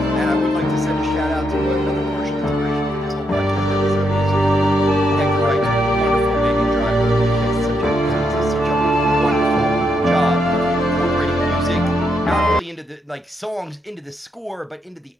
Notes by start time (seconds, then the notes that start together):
Already playing: C2 C3 A3 D#4 A4 C5 D5 A5
0.17 C5
0.61 D2 D3 D#4 A#4 G5
1.50 G3 D4 G4 A#4 C5 G5
1.98 A#4
2.43 D2 D3 A3 F#4 A4 D5 F#5
2.88 G4
3.29 G1 G2 G3 G4 A#4 D5
3.57 D3
3.82 A#3
4.09 D4 G4 A#4 D5 A#5
4.37 G4
4.62 D4
4.86 A#3 A5
5.12 D3
5.21 G5
5.38 A#3 F5
5.60 A#1 A#2 G3 G4 A#4 D5 G5
5.88 G3
6.12 A#3
6.34 D4 G4 A#4 D5
6.61 G4
6.85 D4
7.10 A#3
7.35 G3
7.57 A#3
7.81 D2 A3 F4 A4 D5
8.08 A2
8.33 A3
8.57 D4 F4 A4 D5 A5
8.84 F4
9.07 D4
9.32 A3 G5
9.57 A2
9.80 A3
10.01 F1 F2 A3 D4 F4 A4 D5 F5
10.26 F3
10.53 A3
10.77 D4 C5
11.02 F4
11.27 D4
11.41 D#5
11.52 A3 D5
11.66 D#5
11.75 F3 F5
11.84 G5
11.92 A5
11.99 A3 A#5
12.08 C6
12.18 D6
12.26 D#2 G3 D#4 G4 C5 D#5 C6
12.50 D#3